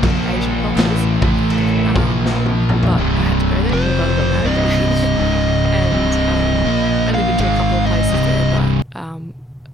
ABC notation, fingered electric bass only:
X:1
M:4/4
L:1/8
Q:"Swing" 1/4=82
K:Cdor
V:1 name="Fingered electric bass" clef=bass
B,,,2 A,,, A,,,2 B,,,3 | C,,,2 F,,,2 C,,,2 _D,,,2 | C,,,2 B,,,2 _A,,,2 C,,,2 |]